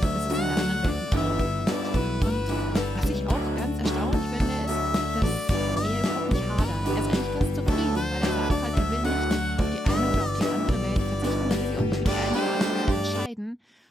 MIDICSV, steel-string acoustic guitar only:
0, 0, Header, 1, 2, 480
1, 0, Start_track
1, 0, Tempo, 546946
1, 989, Time_signature, 4, 2, 24, 8
1, 11636, End_track
2, 0, Start_track
2, 0, Title_t, "Steel-string acoustic guitar"
2, 0, Program_c, 0, 25
2, 7, Note_on_c, 0, 54, 61
2, 15, Note_on_c, 0, 57, 55
2, 19, Note_on_c, 0, 62, 62
2, 28, Note_on_c, 0, 66, 62
2, 251, Note_off_c, 0, 66, 0
2, 258, Note_off_c, 0, 54, 0
2, 261, Note_on_c, 0, 66, 55
2, 262, Note_off_c, 0, 57, 0
2, 264, Note_off_c, 0, 62, 0
2, 273, Note_on_c, 0, 62, 52
2, 283, Note_on_c, 0, 57, 46
2, 496, Note_off_c, 0, 57, 0
2, 497, Note_on_c, 0, 50, 67
2, 501, Note_off_c, 0, 66, 0
2, 501, Note_on_c, 0, 54, 81
2, 503, Note_off_c, 0, 62, 0
2, 507, Note_on_c, 0, 57, 70
2, 512, Note_on_c, 0, 66, 84
2, 514, Note_on_c, 0, 62, 70
2, 740, Note_off_c, 0, 66, 0
2, 743, Note_off_c, 0, 50, 0
2, 745, Note_off_c, 0, 54, 0
2, 747, Note_off_c, 0, 62, 0
2, 748, Note_off_c, 0, 57, 0
2, 750, Note_on_c, 0, 66, 56
2, 757, Note_on_c, 0, 62, 51
2, 768, Note_on_c, 0, 57, 46
2, 981, Note_on_c, 0, 50, 83
2, 984, Note_on_c, 0, 52, 74
2, 986, Note_on_c, 0, 43, 70
2, 988, Note_off_c, 0, 62, 0
2, 990, Note_off_c, 0, 66, 0
2, 991, Note_on_c, 0, 59, 76
2, 992, Note_off_c, 0, 57, 0
2, 995, Note_on_c, 0, 55, 84
2, 995, Note_on_c, 0, 64, 83
2, 1212, Note_off_c, 0, 64, 0
2, 1221, Note_off_c, 0, 59, 0
2, 1223, Note_on_c, 0, 64, 50
2, 1225, Note_off_c, 0, 50, 0
2, 1226, Note_off_c, 0, 52, 0
2, 1227, Note_off_c, 0, 43, 0
2, 1230, Note_off_c, 0, 55, 0
2, 1232, Note_on_c, 0, 59, 49
2, 1240, Note_on_c, 0, 55, 44
2, 1248, Note_on_c, 0, 52, 42
2, 1455, Note_off_c, 0, 52, 0
2, 1459, Note_on_c, 0, 43, 59
2, 1462, Note_off_c, 0, 55, 0
2, 1465, Note_on_c, 0, 52, 71
2, 1466, Note_off_c, 0, 64, 0
2, 1466, Note_on_c, 0, 50, 67
2, 1467, Note_off_c, 0, 59, 0
2, 1472, Note_on_c, 0, 55, 65
2, 1478, Note_on_c, 0, 59, 74
2, 1483, Note_on_c, 0, 64, 76
2, 1692, Note_off_c, 0, 64, 0
2, 1700, Note_off_c, 0, 59, 0
2, 1702, Note_on_c, 0, 64, 55
2, 1703, Note_off_c, 0, 43, 0
2, 1706, Note_off_c, 0, 55, 0
2, 1707, Note_off_c, 0, 50, 0
2, 1707, Note_off_c, 0, 52, 0
2, 1710, Note_on_c, 0, 59, 42
2, 1716, Note_on_c, 0, 55, 42
2, 1726, Note_on_c, 0, 52, 42
2, 1923, Note_off_c, 0, 52, 0
2, 1932, Note_off_c, 0, 55, 0
2, 1933, Note_on_c, 0, 52, 53
2, 1940, Note_off_c, 0, 59, 0
2, 1942, Note_off_c, 0, 64, 0
2, 1942, Note_on_c, 0, 55, 57
2, 1951, Note_on_c, 0, 59, 62
2, 1953, Note_on_c, 0, 64, 66
2, 2164, Note_off_c, 0, 64, 0
2, 2174, Note_off_c, 0, 59, 0
2, 2175, Note_off_c, 0, 55, 0
2, 2175, Note_on_c, 0, 64, 47
2, 2181, Note_off_c, 0, 52, 0
2, 2185, Note_on_c, 0, 59, 48
2, 2186, Note_on_c, 0, 55, 44
2, 2193, Note_on_c, 0, 52, 41
2, 2408, Note_off_c, 0, 55, 0
2, 2408, Note_on_c, 0, 43, 65
2, 2410, Note_off_c, 0, 52, 0
2, 2413, Note_off_c, 0, 64, 0
2, 2416, Note_on_c, 0, 50, 72
2, 2417, Note_off_c, 0, 59, 0
2, 2419, Note_on_c, 0, 55, 77
2, 2421, Note_on_c, 0, 52, 73
2, 2423, Note_on_c, 0, 64, 78
2, 2428, Note_on_c, 0, 59, 74
2, 2638, Note_off_c, 0, 64, 0
2, 2643, Note_off_c, 0, 59, 0
2, 2649, Note_off_c, 0, 55, 0
2, 2649, Note_on_c, 0, 64, 60
2, 2653, Note_off_c, 0, 52, 0
2, 2654, Note_on_c, 0, 59, 55
2, 2658, Note_off_c, 0, 43, 0
2, 2660, Note_on_c, 0, 55, 52
2, 2662, Note_off_c, 0, 50, 0
2, 2663, Note_on_c, 0, 52, 51
2, 2882, Note_on_c, 0, 50, 83
2, 2884, Note_off_c, 0, 52, 0
2, 2888, Note_on_c, 0, 54, 81
2, 2891, Note_off_c, 0, 55, 0
2, 2892, Note_off_c, 0, 59, 0
2, 2895, Note_on_c, 0, 57, 86
2, 2896, Note_on_c, 0, 62, 90
2, 2898, Note_off_c, 0, 64, 0
2, 2901, Note_on_c, 0, 66, 90
2, 3112, Note_off_c, 0, 66, 0
2, 3122, Note_on_c, 0, 66, 57
2, 3124, Note_off_c, 0, 62, 0
2, 3132, Note_off_c, 0, 57, 0
2, 3134, Note_off_c, 0, 50, 0
2, 3134, Note_on_c, 0, 62, 49
2, 3137, Note_off_c, 0, 54, 0
2, 3143, Note_on_c, 0, 57, 48
2, 3365, Note_off_c, 0, 57, 0
2, 3366, Note_on_c, 0, 54, 73
2, 3367, Note_on_c, 0, 50, 75
2, 3368, Note_off_c, 0, 62, 0
2, 3372, Note_off_c, 0, 66, 0
2, 3376, Note_on_c, 0, 57, 74
2, 3378, Note_on_c, 0, 62, 77
2, 3382, Note_on_c, 0, 66, 83
2, 3609, Note_off_c, 0, 66, 0
2, 3614, Note_off_c, 0, 62, 0
2, 3616, Note_off_c, 0, 50, 0
2, 3616, Note_off_c, 0, 54, 0
2, 3619, Note_on_c, 0, 66, 55
2, 3621, Note_off_c, 0, 57, 0
2, 3624, Note_on_c, 0, 62, 45
2, 3638, Note_on_c, 0, 57, 41
2, 3852, Note_on_c, 0, 54, 62
2, 3853, Note_off_c, 0, 62, 0
2, 3854, Note_off_c, 0, 57, 0
2, 3862, Note_off_c, 0, 66, 0
2, 3864, Note_on_c, 0, 62, 61
2, 3865, Note_on_c, 0, 57, 56
2, 3877, Note_on_c, 0, 66, 59
2, 4096, Note_off_c, 0, 66, 0
2, 4099, Note_off_c, 0, 54, 0
2, 4105, Note_off_c, 0, 57, 0
2, 4105, Note_off_c, 0, 62, 0
2, 4107, Note_on_c, 0, 66, 52
2, 4121, Note_on_c, 0, 62, 46
2, 4128, Note_on_c, 0, 57, 42
2, 4335, Note_off_c, 0, 57, 0
2, 4340, Note_on_c, 0, 50, 68
2, 4342, Note_off_c, 0, 66, 0
2, 4345, Note_on_c, 0, 54, 77
2, 4346, Note_on_c, 0, 57, 79
2, 4347, Note_off_c, 0, 62, 0
2, 4352, Note_on_c, 0, 66, 80
2, 4358, Note_on_c, 0, 62, 76
2, 4565, Note_off_c, 0, 66, 0
2, 4576, Note_on_c, 0, 66, 53
2, 4583, Note_off_c, 0, 50, 0
2, 4585, Note_off_c, 0, 54, 0
2, 4585, Note_off_c, 0, 57, 0
2, 4585, Note_off_c, 0, 62, 0
2, 4595, Note_on_c, 0, 62, 51
2, 4605, Note_on_c, 0, 57, 47
2, 4820, Note_off_c, 0, 66, 0
2, 4821, Note_on_c, 0, 43, 71
2, 4826, Note_on_c, 0, 50, 75
2, 4827, Note_on_c, 0, 52, 74
2, 4828, Note_off_c, 0, 62, 0
2, 4829, Note_off_c, 0, 57, 0
2, 4831, Note_on_c, 0, 59, 82
2, 4832, Note_on_c, 0, 55, 73
2, 4836, Note_on_c, 0, 67, 86
2, 5062, Note_off_c, 0, 67, 0
2, 5063, Note_off_c, 0, 43, 0
2, 5065, Note_off_c, 0, 50, 0
2, 5066, Note_off_c, 0, 52, 0
2, 5068, Note_off_c, 0, 55, 0
2, 5068, Note_off_c, 0, 59, 0
2, 5073, Note_on_c, 0, 67, 51
2, 5081, Note_on_c, 0, 59, 44
2, 5087, Note_on_c, 0, 55, 46
2, 5094, Note_on_c, 0, 52, 46
2, 5300, Note_off_c, 0, 59, 0
2, 5304, Note_on_c, 0, 43, 70
2, 5305, Note_off_c, 0, 52, 0
2, 5305, Note_off_c, 0, 55, 0
2, 5309, Note_off_c, 0, 67, 0
2, 5310, Note_on_c, 0, 50, 76
2, 5311, Note_on_c, 0, 59, 76
2, 5315, Note_on_c, 0, 52, 73
2, 5315, Note_on_c, 0, 55, 75
2, 5318, Note_on_c, 0, 67, 85
2, 5524, Note_off_c, 0, 67, 0
2, 5530, Note_off_c, 0, 59, 0
2, 5535, Note_on_c, 0, 67, 47
2, 5541, Note_on_c, 0, 59, 48
2, 5544, Note_off_c, 0, 43, 0
2, 5547, Note_off_c, 0, 50, 0
2, 5547, Note_off_c, 0, 55, 0
2, 5550, Note_off_c, 0, 52, 0
2, 5557, Note_on_c, 0, 55, 42
2, 5558, Note_on_c, 0, 52, 40
2, 5764, Note_off_c, 0, 52, 0
2, 5773, Note_off_c, 0, 55, 0
2, 5775, Note_on_c, 0, 52, 54
2, 5780, Note_off_c, 0, 67, 0
2, 5782, Note_off_c, 0, 59, 0
2, 5784, Note_on_c, 0, 55, 57
2, 5791, Note_on_c, 0, 59, 64
2, 5795, Note_on_c, 0, 67, 60
2, 6012, Note_off_c, 0, 67, 0
2, 6019, Note_off_c, 0, 52, 0
2, 6022, Note_off_c, 0, 59, 0
2, 6023, Note_on_c, 0, 67, 52
2, 6024, Note_off_c, 0, 55, 0
2, 6033, Note_on_c, 0, 59, 51
2, 6041, Note_on_c, 0, 55, 50
2, 6048, Note_on_c, 0, 52, 46
2, 6260, Note_off_c, 0, 52, 0
2, 6262, Note_off_c, 0, 55, 0
2, 6263, Note_on_c, 0, 43, 76
2, 6264, Note_off_c, 0, 67, 0
2, 6268, Note_off_c, 0, 59, 0
2, 6271, Note_on_c, 0, 52, 82
2, 6272, Note_on_c, 0, 50, 74
2, 6272, Note_on_c, 0, 55, 71
2, 6278, Note_on_c, 0, 59, 88
2, 6284, Note_on_c, 0, 67, 84
2, 6487, Note_off_c, 0, 67, 0
2, 6498, Note_on_c, 0, 67, 59
2, 6504, Note_off_c, 0, 43, 0
2, 6504, Note_off_c, 0, 59, 0
2, 6507, Note_off_c, 0, 52, 0
2, 6508, Note_off_c, 0, 50, 0
2, 6508, Note_off_c, 0, 55, 0
2, 6514, Note_on_c, 0, 59, 57
2, 6519, Note_on_c, 0, 55, 50
2, 6525, Note_on_c, 0, 52, 53
2, 6741, Note_off_c, 0, 67, 0
2, 6749, Note_off_c, 0, 59, 0
2, 6750, Note_on_c, 0, 50, 84
2, 6751, Note_off_c, 0, 55, 0
2, 6755, Note_off_c, 0, 52, 0
2, 6755, Note_on_c, 0, 57, 81
2, 6760, Note_on_c, 0, 54, 75
2, 6763, Note_on_c, 0, 62, 88
2, 6763, Note_on_c, 0, 66, 83
2, 6979, Note_off_c, 0, 66, 0
2, 6988, Note_off_c, 0, 50, 0
2, 6989, Note_on_c, 0, 66, 50
2, 6990, Note_off_c, 0, 57, 0
2, 6992, Note_off_c, 0, 54, 0
2, 6994, Note_off_c, 0, 62, 0
2, 7003, Note_on_c, 0, 62, 47
2, 7014, Note_on_c, 0, 57, 44
2, 7221, Note_off_c, 0, 57, 0
2, 7222, Note_off_c, 0, 62, 0
2, 7222, Note_on_c, 0, 50, 70
2, 7227, Note_off_c, 0, 66, 0
2, 7227, Note_on_c, 0, 54, 67
2, 7232, Note_on_c, 0, 57, 74
2, 7232, Note_on_c, 0, 62, 78
2, 7242, Note_on_c, 0, 66, 76
2, 7445, Note_off_c, 0, 66, 0
2, 7455, Note_on_c, 0, 66, 48
2, 7458, Note_off_c, 0, 62, 0
2, 7463, Note_off_c, 0, 50, 0
2, 7466, Note_off_c, 0, 54, 0
2, 7468, Note_off_c, 0, 57, 0
2, 7468, Note_on_c, 0, 62, 40
2, 7482, Note_on_c, 0, 57, 44
2, 7680, Note_off_c, 0, 57, 0
2, 7688, Note_on_c, 0, 54, 52
2, 7690, Note_off_c, 0, 62, 0
2, 7690, Note_on_c, 0, 57, 57
2, 7697, Note_off_c, 0, 66, 0
2, 7701, Note_on_c, 0, 62, 58
2, 7708, Note_on_c, 0, 66, 64
2, 7913, Note_off_c, 0, 66, 0
2, 7924, Note_on_c, 0, 66, 55
2, 7929, Note_off_c, 0, 62, 0
2, 7937, Note_off_c, 0, 54, 0
2, 7938, Note_off_c, 0, 57, 0
2, 7940, Note_on_c, 0, 62, 50
2, 7947, Note_on_c, 0, 57, 44
2, 8158, Note_off_c, 0, 57, 0
2, 8158, Note_on_c, 0, 50, 70
2, 8162, Note_off_c, 0, 62, 0
2, 8166, Note_on_c, 0, 54, 78
2, 8167, Note_off_c, 0, 66, 0
2, 8169, Note_on_c, 0, 57, 75
2, 8173, Note_on_c, 0, 62, 75
2, 8177, Note_on_c, 0, 66, 72
2, 8397, Note_off_c, 0, 66, 0
2, 8407, Note_on_c, 0, 66, 53
2, 8409, Note_off_c, 0, 62, 0
2, 8412, Note_off_c, 0, 50, 0
2, 8416, Note_off_c, 0, 54, 0
2, 8418, Note_off_c, 0, 57, 0
2, 8420, Note_on_c, 0, 62, 50
2, 8431, Note_on_c, 0, 57, 50
2, 8649, Note_on_c, 0, 43, 76
2, 8653, Note_off_c, 0, 57, 0
2, 8656, Note_on_c, 0, 50, 80
2, 8657, Note_off_c, 0, 66, 0
2, 8657, Note_on_c, 0, 55, 81
2, 8658, Note_on_c, 0, 52, 75
2, 8662, Note_off_c, 0, 62, 0
2, 8665, Note_on_c, 0, 67, 82
2, 8666, Note_on_c, 0, 59, 89
2, 8889, Note_off_c, 0, 67, 0
2, 8898, Note_off_c, 0, 43, 0
2, 8898, Note_off_c, 0, 59, 0
2, 8899, Note_off_c, 0, 55, 0
2, 8899, Note_on_c, 0, 67, 49
2, 8902, Note_off_c, 0, 50, 0
2, 8903, Note_off_c, 0, 52, 0
2, 8908, Note_on_c, 0, 59, 48
2, 8909, Note_on_c, 0, 55, 42
2, 8921, Note_on_c, 0, 52, 42
2, 9132, Note_off_c, 0, 52, 0
2, 9132, Note_on_c, 0, 43, 67
2, 9134, Note_off_c, 0, 59, 0
2, 9135, Note_on_c, 0, 50, 67
2, 9136, Note_off_c, 0, 55, 0
2, 9142, Note_on_c, 0, 52, 67
2, 9143, Note_off_c, 0, 67, 0
2, 9144, Note_on_c, 0, 59, 74
2, 9146, Note_on_c, 0, 55, 66
2, 9154, Note_on_c, 0, 67, 73
2, 9370, Note_off_c, 0, 67, 0
2, 9375, Note_off_c, 0, 59, 0
2, 9380, Note_off_c, 0, 43, 0
2, 9381, Note_off_c, 0, 50, 0
2, 9381, Note_on_c, 0, 67, 45
2, 9384, Note_off_c, 0, 55, 0
2, 9385, Note_off_c, 0, 52, 0
2, 9385, Note_on_c, 0, 59, 49
2, 9395, Note_on_c, 0, 55, 41
2, 9400, Note_on_c, 0, 52, 45
2, 9603, Note_off_c, 0, 52, 0
2, 9614, Note_on_c, 0, 52, 55
2, 9618, Note_off_c, 0, 55, 0
2, 9624, Note_off_c, 0, 67, 0
2, 9626, Note_off_c, 0, 59, 0
2, 9629, Note_on_c, 0, 55, 60
2, 9636, Note_on_c, 0, 59, 58
2, 9643, Note_on_c, 0, 67, 63
2, 9854, Note_off_c, 0, 67, 0
2, 9860, Note_off_c, 0, 59, 0
2, 9861, Note_off_c, 0, 52, 0
2, 9864, Note_on_c, 0, 67, 49
2, 9868, Note_off_c, 0, 55, 0
2, 9870, Note_on_c, 0, 59, 48
2, 9884, Note_on_c, 0, 55, 44
2, 9890, Note_on_c, 0, 52, 42
2, 10095, Note_off_c, 0, 52, 0
2, 10098, Note_off_c, 0, 55, 0
2, 10100, Note_on_c, 0, 50, 74
2, 10103, Note_off_c, 0, 59, 0
2, 10103, Note_on_c, 0, 43, 74
2, 10105, Note_on_c, 0, 52, 75
2, 10106, Note_off_c, 0, 67, 0
2, 10109, Note_on_c, 0, 55, 81
2, 10114, Note_on_c, 0, 59, 77
2, 10117, Note_on_c, 0, 67, 79
2, 10322, Note_off_c, 0, 67, 0
2, 10331, Note_off_c, 0, 59, 0
2, 10333, Note_on_c, 0, 67, 56
2, 10340, Note_off_c, 0, 55, 0
2, 10342, Note_off_c, 0, 52, 0
2, 10342, Note_on_c, 0, 59, 58
2, 10343, Note_off_c, 0, 50, 0
2, 10345, Note_off_c, 0, 43, 0
2, 10351, Note_on_c, 0, 55, 53
2, 10352, Note_on_c, 0, 52, 49
2, 10574, Note_off_c, 0, 55, 0
2, 10580, Note_off_c, 0, 67, 0
2, 10581, Note_off_c, 0, 52, 0
2, 10584, Note_off_c, 0, 59, 0
2, 10584, Note_on_c, 0, 55, 83
2, 10587, Note_on_c, 0, 57, 80
2, 10597, Note_on_c, 0, 62, 87
2, 10600, Note_on_c, 0, 67, 82
2, 10812, Note_off_c, 0, 67, 0
2, 10822, Note_off_c, 0, 62, 0
2, 10823, Note_on_c, 0, 67, 55
2, 10826, Note_off_c, 0, 55, 0
2, 10827, Note_off_c, 0, 57, 0
2, 10833, Note_on_c, 0, 62, 50
2, 10842, Note_on_c, 0, 57, 46
2, 11064, Note_off_c, 0, 57, 0
2, 11065, Note_off_c, 0, 67, 0
2, 11067, Note_on_c, 0, 55, 62
2, 11070, Note_off_c, 0, 62, 0
2, 11074, Note_on_c, 0, 57, 58
2, 11080, Note_on_c, 0, 62, 63
2, 11086, Note_on_c, 0, 67, 66
2, 11281, Note_off_c, 0, 67, 0
2, 11292, Note_on_c, 0, 67, 53
2, 11295, Note_off_c, 0, 62, 0
2, 11301, Note_off_c, 0, 57, 0
2, 11305, Note_on_c, 0, 62, 46
2, 11307, Note_off_c, 0, 55, 0
2, 11311, Note_on_c, 0, 57, 43
2, 11524, Note_on_c, 0, 55, 74
2, 11526, Note_off_c, 0, 57, 0
2, 11526, Note_off_c, 0, 62, 0
2, 11536, Note_off_c, 0, 67, 0
2, 11537, Note_on_c, 0, 57, 80
2, 11537, Note_on_c, 0, 62, 81
2, 11546, Note_on_c, 0, 67, 86
2, 11636, Note_off_c, 0, 55, 0
2, 11636, Note_off_c, 0, 57, 0
2, 11636, Note_off_c, 0, 62, 0
2, 11636, Note_off_c, 0, 67, 0
2, 11636, End_track
0, 0, End_of_file